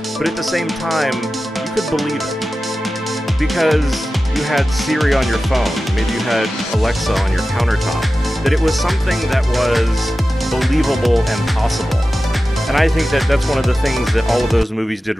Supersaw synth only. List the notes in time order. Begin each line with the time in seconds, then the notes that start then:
0.04 A4
0.15 B4 D5
0.26 A4
0.37 A4
0.47 C5 E5
0.58 A4
0.69 A4
0.80 A4 C5
1.55 C5 E5
1.66 A4
1.77 A4
1.88 B4 D5
1.98 A4
2.09 A4
2.20 C5 E5
2.31 A4
2.42 A4
2.52 A4 C5
3.28 E4 C5
3.39 C4
3.50 C4
3.60 G4 B4
3.71 C4
3.82 C4
3.93 E4 C5
4.03 C4
4.14 C4
4.25 C4 A4
5.01 C5 E5
5.12 G4
5.22 G4
5.33 B4 D5
5.44 G4
5.55 G4
5.66 E4 C5
5.77 G4
5.88 G4
5.98 G4 B4
6.74 C5 E5
6.85 A4
6.95 A4
7.06 B4 D5
7.17 A4
7.28 A4
7.38 C5 E5
7.49 A4
7.60 A4
7.71 A4 C5
8.46 C5 E5
8.57 A4
8.68 A4
8.78 B4 D5
8.89 A4
9.00 A4
9.11 C5 E5
9.22 A4
9.33 A4
9.44 A4 C5
10.19 E4 C5
10.30 C4
10.40 C4
10.52 G4 B4
10.62 C4
10.73 C4
10.84 E4 C5
10.95 C4
11.05 C4
11.16 C4 A4
11.92 C5 E5
12.03 G4
12.13 G4
12.24 B4 D5
12.35 G4
12.46 G4
12.56 E4 C5
12.67 G4
12.78 G4
12.89 G4 B4
13.64 C5 E5
13.75 A4
13.86 A4
13.96 B4 D5
14.07 A4
14.18 A4
14.29 C5 E5
14.40 A4
14.50 A4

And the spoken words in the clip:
but at the same time, you could believe it because you had Siri on your phone, maybe you had Alexa on your countertop, that it was something that was believable and possible. And I think that that's one of the things that all of those movies did